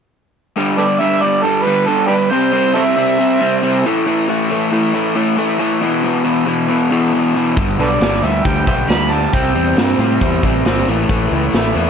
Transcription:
0.56 overdriven electric guitar G2 D3 G3
0.78 overdriven electric guitar G2 D3 G3, harmonica A4 B4 D5
1.00 overdriven electric guitar G2 D3 G3, harmonica E5
1.22 overdriven electric guitar G2 D3 G3, harmonica D5
1.43 overdriven electric guitar G2 D3 G3, harmonica A4
1.64 overdriven electric guitar G2 D3 G3, harmonica B4
1.86 overdriven electric guitar G2 D3 G3, harmonica A4
2.07 overdriven electric guitar G2 D3, harmonica D4 G4 B4
2.11 overdriven electric guitar G3
2.31 overdriven electric guitar C3 G3 C4, harmonica C5
2.53 overdriven electric guitar C3 G3 C4
2.74 overdriven electric guitar C3 G3 C4, harmonica A4 C5 E5
2.97 overdriven electric guitar C3 G3 C4
3.19 overdriven electric guitar C3 G3 C4
3.40 overdriven electric guitar C3 G3 C4
3.63 overdriven electric guitar C3 G3 C4
3.85 overdriven electric guitar A2 E3 A3
4.06 overdriven electric guitar A2 E3 A3
4.29 overdriven electric guitar A2 E3 A3
4.50 overdriven electric guitar A2 E3 A3
4.72 overdriven electric guitar A2 E3 A3
4.94 overdriven electric guitar A2 E3 A3
5.15 overdriven electric guitar A2 E3 A3
5.37 overdriven electric guitar A2 E3 A3
5.59 overdriven electric guitar A2 E3 A3
5.81 overdriven electric guitar E2 B2 E3
6.03 overdriven electric guitar E2 B2 E3
6.24 overdriven electric guitar E2 B2 E3
6.46 overdriven electric guitar E2 B2 E3
6.68 overdriven electric guitar E2 B2 E3
6.91 overdriven electric guitar E2 B2 E3
7.13 overdriven electric guitar E2 B2 E3
7.36 overdriven electric guitar E2 B2 E3
7.57 fingered electric bass G1, overdriven electric guitar G2 D3 G3, kick, closed hi-hat
7.78 fingered electric bass B1, overdriven electric guitar G2 D3 G3, harmonica A4 B4 D5, closed hi-hat
8.01 fingered electric bass G1, overdriven electric guitar G2 D3 G3, snare, closed hi-hat
8.23 fingered electric bass D2, overdriven electric guitar G2 D3 G3, harmonica E5, closed hi-hat
8.45 fingered electric bass D2, overdriven electric guitar G2 D3 G3, harmonica G5, kick, closed hi-hat
8.67 fingered electric bass B1, overdriven electric guitar G2 D3 G3, harmonica C5 E5 G5, kick, closed hi-hat
8.89 fingered electric bass D2, overdriven electric guitar G2 D3 G3, harmonica B5, snare, closed hi-hat
9.11 overdriven electric guitar G2 D3 G3, harmonica A5, closed hi-hat
9.33 fingered electric bass C2, overdriven electric guitar C3 G3 C4, harmonica G5, kick, closed hi-hat
9.54 fingered electric bass E2, overdriven electric guitar C3 G3 C4, closed hi-hat
9.76 fingered electric bass G2, overdriven electric guitar C3 G3 C4, snare, closed hi-hat
9.98 fingered electric bass A2, overdriven electric guitar C3 G3 C4, closed hi-hat
10.21 fingered electric bass E2, overdriven electric guitar C3 G3 C4, kick, closed hi-hat
10.43 fingered electric bass A1, overdriven electric guitar C3 G3 C4, kick, closed hi-hat
10.65 fingered electric bass G1, overdriven electric guitar C3 G3 C4, snare, closed hi-hat
10.88 fingered electric bass A1, overdriven electric guitar A2 E3 A3, closed hi-hat
11.09 fingered electric bass A1, overdriven electric guitar A2 E3 A3, kick, closed hi-hat
11.31 fingered electric bass C#2, overdriven electric guitar A2 E3 A3, closed hi-hat
11.53 fingered electric bass A1, overdriven electric guitar A2 E3 A3, snare, closed hi-hat
11.75 fingered electric bass E2, overdriven electric guitar A2 E3 A3, closed hi-hat

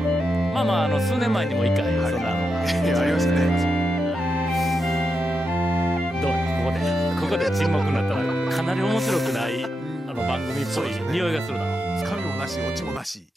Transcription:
Already playing: pipe organ E2 C4 A4 C5, cello E2, violin D4
0.04 recorder D5
0.15 pipe organ C4 A4 C5
0.20 pipe organ F2, cello F2, violin C4, recorder E5
0.52 pipe organ A2, cello A2, recorder E5
0.57 recorder D5
0.86 pipe organ G2, cello G2, recorder C5
1.18 pipe organ A2, cello A2, recorder A#4
1.35 recorder C5
1.50 pipe organ G2, cello G2, violin D4, recorder D5
1.84 pipe organ E2, cello E2, recorder C5
2.13 violin C4, pipe organ D4 A4 C5, recorder G5
2.17 pipe organ F2, cello F2
2.22 recorder F5
2.50 recorder E5
2.82 violin D4, recorder D5
3.16 recorder C5
3.44 pipe organ D4 G4 B4
3.48 recorder F5
3.98 recorder D5
4.10 pipe organ C4 G4 C5
4.14 pipe organ E2, cello E2, violin C4, recorder A#5
4.19 recorder A5
4.48 recorder G5
4.81 violin G4, recorder F5
5.14 recorder E5
5.42 pipe organ C4 F4 C5
5.46 pipe organ F2, cello F2, violin F4, recorder A5
5.97 recorder F5
6.08 pipe organ C4 G4 C5
6.12 pipe organ E2, cello E2, violin G4, recorder G5
6.46 recorder E5
6.75 pipe organ D4 F4 A4
6.79 pipe organ F2, cello F2, violin A4, recorder E5
6.83 recorder D5
7.30 recorder C5
7.42 pipe organ D4 F4 G4
7.46 pipe organ G2, cello G2, violin G4, recorder B4
7.81 recorder A4
7.98 recorder B4
8.09 pipe organ C4 E4 G4
8.14 pipe organ C3, cello C3, violin E4, recorder B4 C5
8.82 recorder C5
10.12 pipe organ C4 F4 A4
10.16 pipe organ F2, cello F2, recorder A4, violin F5
10.34 violin D5
10.50 pipe organ A2, cello A2, violin E5
10.69 violin C5
10.83 pipe organ G2, cello G2, recorder G4, violin D5
10.88 recorder F4
11.01 violin A#4
11.17 pipe organ A2, cello A2, violin C5
11.36 violin E5
11.49 pipe organ G2, cello G2, recorder A4, violin F5
11.84 pipe organ F2, cello F2
12.02 violin D5
12.13 pipe organ C4 A#4 C5
12.17 pipe organ G2, cello G2, recorder G4, violin E5
12.50 pipe organ E2, cello E2, violin D5
12.83 pipe organ D2, cello D2, violin C5

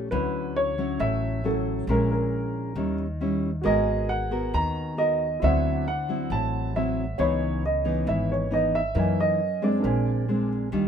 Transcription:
0.11 upright bass D2, nylon-string guitar D3 F#3 C#4 E4, grand piano B4
0.56 grand piano C#5
0.78 nylon-string guitar F#3 C#4 E4
1.00 upright bass A1, nylon-string guitar A2, grand piano E5
1.44 nylon-string guitar F#3 C#4 E4, grand piano A4
1.87 upright bass A#1, nylon-string guitar A#2 G#3 C#4 E4, grand piano A#4
2.11 grand piano A#4
2.75 upright bass D#2, nylon-string guitar D#3 G3 C#4 E4
3.21 nylon-string guitar G3 C#4 E4
3.61 upright bass G#1, nylon-string guitar G#3 B3 F#4 A#4, grand piano F#4 A#4
3.65 grand piano D#5 G#5
4.09 grand piano F#5
4.31 nylon-string guitar B3 F#4 A#4
4.54 upright bass D#2, nylon-string guitar D#3, grand piano A#5
4.97 nylon-string guitar B3 F#4 A#4, grand piano D#5
5.40 upright bass D2, nylon-string guitar D3 F#3 C4 E4, grand piano E4 C5 D5
5.44 grand piano E5 F#5
5.88 grand piano F#5
6.09 nylon-string guitar F#3 C4 E4
6.30 upright bass A1, nylon-string guitar A2, grand piano A5
6.76 nylon-string guitar F#3 C4 E4, grand piano E5
7.18 upright bass C#2, nylon-string guitar C#3 E3 B3 D#4, grand piano C#5 D#5 B5
7.66 grand piano D#5
7.85 nylon-string guitar E3 B3 D#4
8.07 upright bass G#1, nylon-string guitar G#2, grand piano E5
8.32 grand piano C#5
8.51 nylon-string guitar E3 B3 D#4, grand piano D#5
8.75 grand piano E5
8.95 nylon-string guitar F#2 E3 A#3 D#4, upright bass F#2, grand piano A#4 D#5 G#5
9.20 grand piano D#5
9.62 nylon-string guitar G#3 C4 D4, grand piano D5
9.80 grand piano D4 A#4
9.84 upright bass A#1, nylon-string guitar A#2, grand piano C5 G#5
10.28 nylon-string guitar G#3 C4 D4
10.72 upright bass D#2, nylon-string guitar D#3 G3 D4 F4

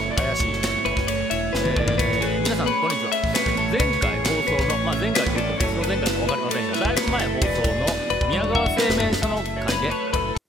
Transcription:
Already playing: clean electric guitar F#3 A3 E4 F#4 A4, overdriven electric guitar C#5
0.12 overdriven electric guitar D5
0.16 fingered electric bass A1, clean electric guitar F#3 C#5, overdriven electric guitar C#5, kick, ride
0.38 fingered electric bass F#1, clean electric guitar A3 A4, kick, ride
0.53 snare
0.63 clean electric guitar E4, overdriven electric guitar C#5, snare, ride
0.84 fingered electric bass F#1, clean electric guitar E4 B4, ride
0.96 fingered electric bass F#1, clean electric guitar F#4, kick, snare
1.07 clean electric guitar A3 C#5, ride
1.30 fingered electric bass E1, clean electric guitar E4 E5, ride
1.53 fingered electric bass F#1, clean electric guitar A3 B4, snare
1.65 mid tom
1.76 fingered electric bass G#1, clean electric guitar E4 A4, overdriven electric guitar D5, kick
1.88 floor tom
1.98 fingered electric bass A1, clean electric guitar A2 B4, overdriven electric guitar C#5, kick, ride
2.12 snare
2.21 clean electric guitar A3 G#4, overdriven electric guitar B4, ride
2.45 clean electric guitar C#4, snare, ride
2.66 clean electric guitar G#4 B4, overdriven electric guitar C#5, ride
2.90 clean electric guitar A3 C#5, ride
3.12 clean electric guitar C#4 E5, overdriven electric guitar E5, ride
3.24 fingered electric bass A1, kick
3.34 clean electric guitar A3 B4, overdriven electric guitar C#5, snare, ride
3.46 fingered electric bass A1, kick, snare
3.57 clean electric guitar C#4 A4, ride
3.80 fingered electric bass C#2, clean electric guitar A2 B4, overdriven electric guitar C#5, kick, ride
3.92 snare
4.02 fingered electric bass A1, clean electric guitar A3 G#4, kick, ride
4.25 clean electric guitar C#4, overdriven electric guitar C#5, snare, ride
4.47 fingered electric bass A1, clean electric guitar G#4 B4, ride
4.59 fingered electric bass A1, kick, snare
4.70 clean electric guitar A3 C#5, ride
4.92 clean electric guitar C#4 E5, ride
5.15 clean electric guitar A3 B4, snare, ride
5.27 fingered electric bass A1, kick
5.36 clean electric guitar C#4 A4, overdriven electric guitar D5, ride
5.58 fingered electric bass F#1, clean electric guitar F#3 A3 C#5, overdriven electric guitar C#5, kick, ride
5.62 clean electric guitar E4 F#4 A4
5.82 clean electric guitar A3 A4, overdriven electric guitar B4, ride
6.06 clean electric guitar E4, snare, ride
6.29 clean electric guitar F#4 B4, ride
6.50 clean electric guitar A3 C#5, overdriven electric guitar A4, ride
6.73 clean electric guitar E4 E5, overdriven electric guitar B4, snare, ride
6.85 fingered electric bass F#1, kick
6.96 clean electric guitar A3 B4, overdriven electric guitar C#5, snare, ride
7.08 fingered electric bass F#1, kick
7.19 clean electric guitar E4 A4, overdriven electric guitar E5, snare, ride
7.42 fingered electric bass E1, clean electric guitar E3 B4, overdriven electric guitar D5, kick, ride
7.54 snare
7.64 fingered electric bass E1, clean electric guitar G#3 G#4, kick, ride
7.87 clean electric guitar D4, snare, ride
8.10 fingered electric bass E1, clean electric guitar F#4 B4, ride
8.21 fingered electric bass E1, kick
8.32 clean electric guitar G#3 C#5, high tom
8.44 high tom
8.54 clean electric guitar D4 E5, overdriven electric guitar F#5, kick
8.66 kick
8.76 clean electric guitar G#3 B4, overdriven electric guitar E5, snare
8.89 fingered electric bass E1, snare
9.00 clean electric guitar D4 A4, floor tom
9.13 snare
9.21 fingered electric bass F#1, clean electric guitar F#3 A4 E5, overdriven electric guitar E5, kick, ride
9.36 snare
9.45 clean electric guitar A3, ride
9.56 overdriven electric guitar C#5
9.68 clean electric guitar F#4 B4, snare, ride
9.90 clean electric guitar A4 C#5, overdriven electric guitar B4, ride
10.08 overdriven electric guitar B4
10.13 fingered electric bass F#1, clean electric guitar E4 B4, overdriven electric guitar A4, kick, ride

